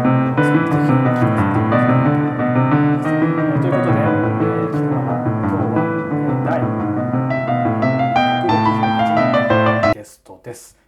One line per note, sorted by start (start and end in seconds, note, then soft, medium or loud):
0.00 0.34 C5 medium
0.05 0.25 C3 medium
0.37 0.54 D3 medium
0.37 1.67 B4 medium
0.54 0.71 E3 medium
0.71 0.87 D3 medium
0.89 1.04 C3 medium
1.05 1.21 B2 medium
1.22 1.38 A2 medium
1.38 1.54 G2 medium
1.55 1.71 A2 medium
1.72 1.88 B2 medium
1.72 3.01 D5 medium
1.88 2.04 C3 medium
2.05 2.26 D3 medium
2.39 2.55 B2 medium
2.55 2.71 C3 medium
2.71 2.92 D3 medium
3.05 3.21 D#3 medium
3.05 3.71 D#5 medium
3.22 3.38 E3 medium
3.38 3.55 D#3 medium
3.55 3.72 C#3 medium
3.72 3.89 B2 medium
3.72 3.93 C#5 medium
3.89 4.06 A2 medium
4.05 4.23 G#2 medium
4.05 4.27 B4 medium
4.23 4.40 A2 medium
4.40 4.61 E3 medium
4.40 5.73 A4 medium
4.74 4.91 D3 medium
4.91 5.08 C3 medium
5.08 5.25 B2 medium
5.26 5.42 A2 medium
5.43 5.60 G2 medium
5.59 5.76 A2 medium
5.76 5.98 E3 medium
5.76 6.76 B4 medium
6.11 6.28 D3 medium
6.28 6.45 C3 medium
6.45 6.62 B2 medium
6.62 6.79 A2 medium
6.79 6.96 G#2 medium
6.96 7.13 B2 medium
7.13 7.34 C3 medium
7.30 7.47 E5 medium
7.47 7.64 B2 medium
7.47 7.69 F5 medium
7.65 7.81 A2 medium
7.82 8.03 C3 medium
7.82 7.98 E5 medium
7.99 8.15 F5 medium
8.16 8.36 B2 medium
8.16 8.36 G5 medium
8.49 9.14 A2 medium
8.49 8.65 A5 medium
8.65 8.82 B5 medium
8.83 8.99 G5 medium
8.99 9.15 F5 medium
9.17 9.37 B2 medium
9.17 9.32 E5 medium
9.34 9.49 D5 medium
9.50 9.71 A2 medium
9.50 9.66 C5 medium
9.66 9.82 D5 medium
9.83 9.93 G#2 medium
9.83 9.93 E5 loud